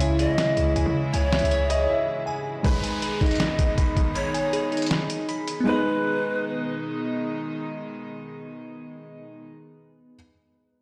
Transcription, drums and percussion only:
0.00 closed hi-hat medium
0.19 closed hi-hat medium
0.38 finger snap medium
0.38 snare loud
0.38 closed hi-hat medium
0.57 closed hi-hat medium
0.76 closed hi-hat medium
1.14 closed hi-hat medium
1.32 finger snap medium
1.32 snare loud
1.32 closed hi-hat soft
1.39 closed hi-hat medium
1.45 closed hi-hat medium
1.51 closed hi-hat medium
1.70 closed hi-hat medium
2.64 kick loud
2.64 closed hi-hat medium
2.84 closed hi-hat medium
3.02 closed hi-hat medium
3.21 kick medium
3.21 closed hi-hat soft
3.26 closed hi-hat medium
3.31 closed hi-hat medium
3.35 closed hi-hat medium
3.40 finger snap medium
3.40 snare loud
3.40 closed hi-hat medium
3.59 kick loud
3.59 closed hi-hat medium
3.78 kick loud
3.78 closed hi-hat medium
3.97 kick medium
3.97 closed hi-hat medium
4.15 closed hi-hat medium
4.34 closed hi-hat medium
4.53 closed hi-hat medium
4.72 closed hi-hat soft
4.77 closed hi-hat medium
4.82 closed hi-hat medium
4.86 closed hi-hat medium
4.91 finger snap medium
4.91 snare loud
4.91 closed hi-hat medium
5.10 closed hi-hat medium
5.29 closed hi-hat medium
5.48 closed hi-hat medium

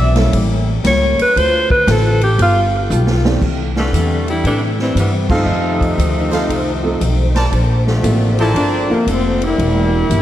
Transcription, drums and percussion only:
0.15 snare soft
0.15 ride medium
0.33 kick soft
0.33 ride medium
0.84 kick soft
0.84 snare medium
0.84 hi-hat pedal medium
0.84 ride medium
1.19 ride medium
1.36 kick soft
1.36 ride medium
1.71 kick medium
1.88 kick soft
1.88 snare medium
1.88 hi-hat pedal medium
1.88 ride medium
2.21 ride medium
2.39 kick soft
2.39 ride medium
2.91 hi-hat pedal medium
3.07 snare medium
3.25 snare loud
3.42 kick medium
3.42 crash medium
3.76 snare medium
3.93 kick soft
3.93 hi-hat pedal medium
3.93 ride medium
4.28 ride soft
4.44 kick soft
4.44 ride medium
4.79 snare soft
4.96 kick soft
4.96 hi-hat pedal medium
4.96 ride medium
5.30 kick medium
5.30 crash medium
5.81 kick medium
5.81 ride soft
5.98 kick soft
5.98 hi-hat pedal medium
5.98 ride medium
6.33 snare soft
6.33 ride soft
6.50 kick soft
6.50 ride medium
7.01 kick soft
7.01 hi-hat pedal medium
7.01 ride medium
7.35 snare medium
7.35 ride medium
7.52 kick soft
7.52 ride medium
7.87 snare soft
8.04 kick soft
8.04 hi-hat pedal medium
8.04 ride medium
8.39 ride soft
8.55 kick soft
8.55 ride medium
9.07 kick soft
9.07 hi-hat pedal medium
9.07 ride medium
9.42 ride medium
9.58 kick soft
9.58 ride medium
10.10 kick soft
10.10 hi-hat pedal medium
10.10 ride medium

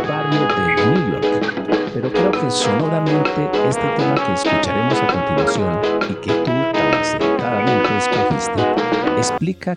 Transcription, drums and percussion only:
0.04 kick loud
0.04 closed hi-hat medium
0.32 closed hi-hat loud
0.50 cross-stick loud
0.50 closed hi-hat medium
0.77 closed hi-hat loud
0.95 kick loud
0.95 cross-stick medium
0.95 closed hi-hat medium
1.22 closed hi-hat medium
1.41 snare medium
1.57 mid tom medium
1.72 snare loud
1.87 kick loud
1.87 closed hi-hat medium
2.15 closed hi-hat medium
2.33 cross-stick medium
2.33 closed hi-hat medium
2.61 closed hi-hat medium
2.80 kick loud
2.80 closed hi-hat medium
3.06 closed hi-hat medium
3.25 cross-stick loud
3.25 closed hi-hat medium
3.53 closed hi-hat medium
3.71 kick loud
3.71 closed hi-hat medium
3.99 closed hi-hat medium
4.17 cross-stick medium
4.17 closed hi-hat medium
4.45 closed hi-hat loud
4.63 kick loud
4.63 closed hi-hat medium
4.90 closed hi-hat medium
5.09 cross-stick loud
5.09 closed hi-hat medium
5.38 closed hi-hat medium
5.55 kick loud
5.55 closed hi-hat medium
5.83 closed hi-hat medium
6.01 cross-stick medium
6.01 closed hi-hat medium
6.29 closed hi-hat loud
6.47 kick loud
6.47 closed hi-hat medium
6.74 closed hi-hat medium
6.93 cross-stick loud
6.93 closed hi-hat medium
7.21 closed hi-hat medium
7.39 kick loud
7.39 closed hi-hat medium
7.67 closed hi-hat medium
7.84 cross-stick loud
7.84 closed hi-hat medium
8.12 closed hi-hat loud
8.31 kick loud
8.31 closed hi-hat medium
8.57 closed hi-hat medium
8.77 snare medium
8.92 snare medium
9.07 floor tom loud
9.23 kick loud
9.23 closed hi-hat medium

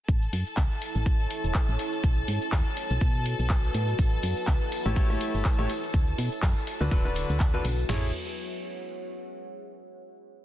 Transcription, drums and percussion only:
0.09 kick loud
0.09 shaker soft
0.22 shaker soft
0.33 open hi-hat loud
0.47 shaker medium
0.57 kick loud
0.57 clap loud
0.57 shaker soft
0.71 shaker soft
0.82 open hi-hat loud
0.95 shaker medium
1.06 kick loud
1.06 shaker medium
1.20 shaker soft
1.30 open hi-hat loud
1.44 shaker medium
1.54 kick loud
1.54 clap loud
1.54 shaker medium
1.69 shaker soft
1.79 open hi-hat loud
1.93 shaker medium
2.04 kick loud
2.04 shaker medium
2.17 shaker soft
2.28 open hi-hat loud
2.42 shaker medium
2.52 kick loud
2.52 clap loud
2.52 shaker soft
2.66 shaker soft
2.77 open hi-hat loud
2.91 shaker medium
3.01 kick loud
3.01 shaker soft
3.15 shaker soft
3.26 open hi-hat loud
3.39 shaker medium
3.50 kick loud
3.50 clap loud
3.50 shaker soft
3.64 shaker soft
3.74 open hi-hat loud
3.88 shaker medium
3.98 kick loud
3.98 tambourine medium
3.98 shaker soft
4.12 shaker soft
4.23 open hi-hat loud
4.23 tambourine loud
4.37 tambourine soft
4.37 shaker medium
4.47 kick loud
4.47 clap loud
4.47 tambourine medium
4.47 shaker soft
4.61 shaker soft
4.72 open hi-hat loud
4.72 tambourine medium
4.86 tambourine soft
4.86 shaker medium
4.96 kick loud
4.96 tambourine soft
4.96 shaker medium
5.10 tambourine soft
5.10 shaker soft
5.20 open hi-hat loud
5.20 tambourine medium
5.34 tambourine soft
5.34 shaker medium
5.45 kick loud
5.45 clap loud
5.45 tambourine soft
5.45 shaker medium
5.59 shaker soft
5.70 open hi-hat loud
5.70 tambourine medium
5.83 tambourine soft
5.83 shaker medium
5.94 kick loud
5.94 tambourine soft
5.94 shaker medium
6.08 shaker soft
6.18 open hi-hat loud
6.18 tambourine medium
6.32 tambourine soft
6.32 shaker medium
6.42 kick loud
6.42 clap loud
6.42 tambourine medium
6.42 shaker medium
6.56 tambourine soft
6.56 shaker soft
6.67 open hi-hat loud
6.67 tambourine medium
6.81 tambourine soft
6.81 shaker medium
6.91 kick loud
6.91 tambourine medium
6.91 shaker medium
7.05 tambourine soft
7.05 shaker soft
7.15 open hi-hat loud
7.15 tambourine medium
7.30 tambourine soft
7.30 shaker medium
7.40 kick loud
7.40 clap loud
7.40 tambourine medium
7.40 shaker medium
7.54 shaker soft
7.65 open hi-hat loud
7.65 tambourine medium
7.78 tambourine soft
7.78 shaker medium
7.89 snare loud
7.89 floor tom loud
7.89 crash medium

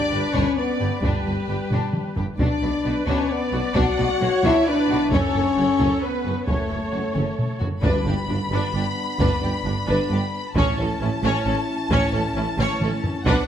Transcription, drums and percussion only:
0.34 taiko medium
1.03 taiko medium
1.71 taiko low-mid medium
1.93 taiko mid medium
2.16 taiko low medium
2.39 taiko medium
3.07 taiko medium
3.75 taiko medium
4.43 taiko medium
5.12 taiko medium
5.80 taiko medium
6.47 taiko medium
7.15 taiko mid medium
7.39 taiko low-mid medium
7.61 taiko low medium
7.84 taiko medium
9.20 taiko medium
10.56 taiko medium
11.91 taiko medium
12.59 taiko mid medium
12.81 taiko mid medium
13.04 taiko low medium
13.26 taiko medium

